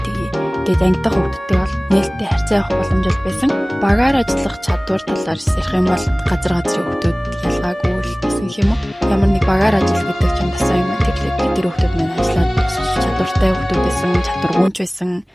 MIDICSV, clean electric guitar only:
0, 0, Header, 1, 3, 480
1, 0, Start_track
1, 0, Tempo, 789474
1, 1406, Time_signature, 4, 2, 24, 8
1, 8926, End_track
2, 0, Start_track
2, 0, Title_t, "Clean electric guitar"
2, 0, Program_c, 0, 27
2, 199, Note_on_c, 0, 51, 89
2, 200, Note_on_c, 0, 58, 92
2, 203, Note_on_c, 0, 61, 83
2, 207, Note_on_c, 0, 67, 100
2, 281, Note_off_c, 0, 51, 0
2, 282, Note_off_c, 0, 58, 0
2, 283, Note_off_c, 0, 61, 0
2, 285, Note_off_c, 0, 67, 0
2, 679, Note_on_c, 0, 51, 81
2, 681, Note_on_c, 0, 58, 81
2, 681, Note_on_c, 0, 61, 83
2, 683, Note_on_c, 0, 67, 98
2, 761, Note_off_c, 0, 51, 0
2, 762, Note_off_c, 0, 58, 0
2, 762, Note_off_c, 0, 61, 0
2, 763, Note_off_c, 0, 67, 0
2, 1161, Note_on_c, 0, 51, 89
2, 1165, Note_on_c, 0, 58, 84
2, 1166, Note_on_c, 0, 61, 83
2, 1168, Note_on_c, 0, 67, 92
2, 1242, Note_off_c, 0, 51, 0
2, 1244, Note_off_c, 0, 58, 0
2, 1244, Note_off_c, 0, 61, 0
2, 1245, Note_off_c, 0, 67, 0
2, 1642, Note_on_c, 0, 54, 75
2, 1643, Note_on_c, 0, 61, 75
2, 1647, Note_on_c, 0, 63, 77
2, 1648, Note_on_c, 0, 68, 86
2, 1723, Note_off_c, 0, 54, 0
2, 1723, Note_off_c, 0, 61, 0
2, 1725, Note_off_c, 0, 63, 0
2, 1726, Note_off_c, 0, 68, 0
2, 2124, Note_on_c, 0, 54, 89
2, 2126, Note_on_c, 0, 61, 96
2, 2128, Note_on_c, 0, 63, 91
2, 2132, Note_on_c, 0, 68, 89
2, 2204, Note_off_c, 0, 54, 0
2, 2205, Note_off_c, 0, 61, 0
2, 2206, Note_off_c, 0, 63, 0
2, 2207, Note_off_c, 0, 68, 0
2, 2602, Note_on_c, 0, 54, 83
2, 2606, Note_on_c, 0, 61, 81
2, 2609, Note_on_c, 0, 63, 91
2, 2610, Note_on_c, 0, 68, 86
2, 2682, Note_off_c, 0, 54, 0
2, 2685, Note_off_c, 0, 61, 0
2, 2686, Note_off_c, 0, 63, 0
2, 2686, Note_off_c, 0, 68, 0
2, 3085, Note_on_c, 0, 54, 88
2, 3087, Note_on_c, 0, 61, 88
2, 3090, Note_on_c, 0, 63, 86
2, 3091, Note_on_c, 0, 68, 94
2, 3164, Note_off_c, 0, 54, 0
2, 3165, Note_off_c, 0, 61, 0
2, 3166, Note_off_c, 0, 63, 0
2, 3167, Note_off_c, 0, 68, 0
2, 3561, Note_on_c, 0, 56, 74
2, 3563, Note_on_c, 0, 60, 75
2, 3565, Note_on_c, 0, 63, 80
2, 3568, Note_on_c, 0, 68, 86
2, 3642, Note_off_c, 0, 56, 0
2, 3643, Note_off_c, 0, 60, 0
2, 3644, Note_off_c, 0, 63, 0
2, 3645, Note_off_c, 0, 68, 0
2, 4041, Note_on_c, 0, 56, 77
2, 4042, Note_on_c, 0, 60, 85
2, 4044, Note_on_c, 0, 63, 94
2, 4048, Note_on_c, 0, 68, 89
2, 4122, Note_off_c, 0, 56, 0
2, 4122, Note_off_c, 0, 60, 0
2, 4124, Note_off_c, 0, 63, 0
2, 4126, Note_off_c, 0, 68, 0
2, 4522, Note_on_c, 0, 53, 82
2, 4526, Note_on_c, 0, 58, 89
2, 4527, Note_on_c, 0, 62, 80
2, 4528, Note_on_c, 0, 68, 86
2, 4602, Note_off_c, 0, 53, 0
2, 4604, Note_off_c, 0, 58, 0
2, 4605, Note_off_c, 0, 62, 0
2, 4605, Note_off_c, 0, 68, 0
2, 5003, Note_on_c, 0, 53, 72
2, 5007, Note_on_c, 0, 58, 88
2, 5008, Note_on_c, 0, 62, 83
2, 5010, Note_on_c, 0, 68, 94
2, 5083, Note_off_c, 0, 53, 0
2, 5085, Note_off_c, 0, 58, 0
2, 5085, Note_off_c, 0, 62, 0
2, 5086, Note_off_c, 0, 68, 0
2, 5483, Note_on_c, 0, 56, 72
2, 5485, Note_on_c, 0, 60, 77
2, 5487, Note_on_c, 0, 65, 80
2, 5490, Note_on_c, 0, 68, 83
2, 5562, Note_off_c, 0, 56, 0
2, 5564, Note_off_c, 0, 60, 0
2, 5564, Note_off_c, 0, 65, 0
2, 5566, Note_off_c, 0, 68, 0
2, 5961, Note_on_c, 0, 56, 84
2, 5963, Note_on_c, 0, 60, 83
2, 5964, Note_on_c, 0, 65, 88
2, 5968, Note_on_c, 0, 68, 104
2, 6041, Note_off_c, 0, 56, 0
2, 6043, Note_off_c, 0, 60, 0
2, 6043, Note_off_c, 0, 65, 0
2, 6045, Note_off_c, 0, 68, 0
2, 6442, Note_on_c, 0, 56, 74
2, 6443, Note_on_c, 0, 60, 80
2, 6447, Note_on_c, 0, 65, 91
2, 6448, Note_on_c, 0, 68, 88
2, 6522, Note_off_c, 0, 56, 0
2, 6522, Note_off_c, 0, 60, 0
2, 6524, Note_off_c, 0, 65, 0
2, 6525, Note_off_c, 0, 68, 0
2, 6921, Note_on_c, 0, 56, 84
2, 6923, Note_on_c, 0, 60, 95
2, 6926, Note_on_c, 0, 65, 105
2, 6927, Note_on_c, 0, 68, 102
2, 7001, Note_off_c, 0, 56, 0
2, 7002, Note_off_c, 0, 60, 0
2, 7004, Note_off_c, 0, 65, 0
2, 7004, Note_off_c, 0, 68, 0
2, 7401, Note_on_c, 0, 53, 84
2, 7403, Note_on_c, 0, 58, 80
2, 7404, Note_on_c, 0, 60, 82
2, 7408, Note_on_c, 0, 68, 78
2, 7481, Note_off_c, 0, 53, 0
2, 7482, Note_off_c, 0, 58, 0
2, 7483, Note_off_c, 0, 60, 0
2, 7485, Note_off_c, 0, 68, 0
2, 7878, Note_on_c, 0, 53, 90
2, 7881, Note_on_c, 0, 58, 89
2, 7884, Note_on_c, 0, 60, 91
2, 7885, Note_on_c, 0, 68, 100
2, 7959, Note_off_c, 0, 53, 0
2, 7961, Note_off_c, 0, 58, 0
2, 7962, Note_off_c, 0, 60, 0
2, 7963, Note_off_c, 0, 68, 0
2, 8361, Note_on_c, 0, 53, 92
2, 8366, Note_on_c, 0, 58, 95
2, 8369, Note_on_c, 0, 60, 85
2, 8371, Note_on_c, 0, 68, 100
2, 8441, Note_off_c, 0, 53, 0
2, 8443, Note_off_c, 0, 58, 0
2, 8445, Note_off_c, 0, 60, 0
2, 8445, Note_off_c, 0, 68, 0
2, 8836, Note_on_c, 0, 53, 89
2, 8839, Note_on_c, 0, 58, 92
2, 8842, Note_on_c, 0, 60, 91
2, 8843, Note_on_c, 0, 68, 95
2, 8918, Note_off_c, 0, 53, 0
2, 8919, Note_off_c, 0, 58, 0
2, 8921, Note_off_c, 0, 60, 0
2, 8922, Note_off_c, 0, 68, 0
2, 8926, End_track
3, 0, Start_track
3, 0, Title_t, "Muted clean electric guitar strokes"
3, 802, Note_on_c, 9, 29, 37
3, 862, Note_off_c, 9, 29, 0
3, 2725, Note_on_c, 9, 29, 42
3, 2785, Note_off_c, 9, 29, 0
3, 4645, Note_on_c, 9, 29, 43
3, 4706, Note_off_c, 9, 29, 0
3, 6088, Note_on_c, 9, 29, 42
3, 6149, Note_off_c, 9, 29, 0
3, 6326, Note_on_c, 9, 29, 44
3, 6387, Note_off_c, 9, 29, 0
3, 7046, Note_on_c, 9, 29, 45
3, 7107, Note_off_c, 9, 29, 0
3, 8007, Note_on_c, 9, 29, 42
3, 8068, Note_off_c, 9, 29, 0
3, 8243, Note_on_c, 9, 29, 42
3, 8304, Note_off_c, 9, 29, 0
3, 8926, End_track
0, 0, End_of_file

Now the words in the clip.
тгий. Ингээд ангидах хүүхдүүдтэй бол нээлттэй харьцаа явах боломж бол байсан багаар ажиллах чадвар талаар ярих юм бол газар газрын хүмүүс ялгаагүй л байсан юм уу? Ямар нэг багаар ажил гэдэг ч юм дасан юм байна. Тэр л тэр хүмүүс маань ажиллаад тусах чадвартай хүмүүс байсан, чадваргүйч байсан.